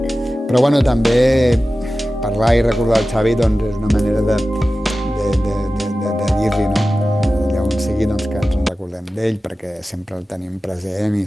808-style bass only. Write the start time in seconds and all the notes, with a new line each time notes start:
Already playing: D#1
0.81 D#1
1.29 D#2
1.52 D#1
2.48 D#1
3.43 D#1
3.90 G#1
4.62 G#1
5.33 G#1
6.28 G#1
6.76 G#2
7.24 C#2
8.43 C#2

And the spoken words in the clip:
però, bueno, també parlar i recordar el Xavi doncs, és una manera de, de, de, de, de, de dir-li, no? allà on sigui, doncs, que ens en recordem d'ell, perquè sempre el tenim present i